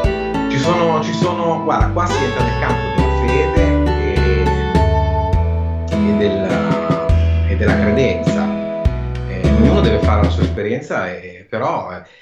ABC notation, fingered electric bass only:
X:1
M:3/4
L:1/8
Q:1/4=102
K:Emix
V:1 name="Fingered electric bass" clef=bass
A,,,6 | =G,,,2 B,,,2 C,,2 | D,,2 C,,2 D,,2 | E,,6 |
E,,6 | B,,,2 D,,2 E,,2 |]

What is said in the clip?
Ci sono, ci sono, guarda, qua si entra nel campo della fede e e della, e della credenza. Eh, ognuno deve fare la sua esperienza, eh, però eh,